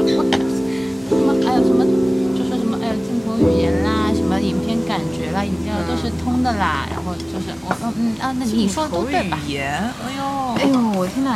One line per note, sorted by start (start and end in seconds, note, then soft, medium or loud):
0.00 1.04 G3 medium
0.00 1.04 C4 soft
0.00 1.04 E4 soft
0.00 1.05 A4 medium
1.10 1.53 G3 soft
1.10 1.53 C4 soft
1.10 1.53 E4 soft
1.10 1.54 A4 medium
1.55 3.32 G3 soft
1.55 3.32 C4 soft
1.55 3.32 E4 soft
1.55 3.33 F#4 medium
3.39 8.19 E2 soft
3.39 8.16 G3 soft
3.39 8.17 D4 soft
3.39 8.19 E4 soft
3.44 8.22 B4 soft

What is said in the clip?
为什么？哎呀什么？就说什么哎呀镜头语言啦，什么影片感觉啦，影调都是通的啦。然后就是我嗯嗯啊，那你说的都对吧口？语言，哎呦，哎呦，我天呐！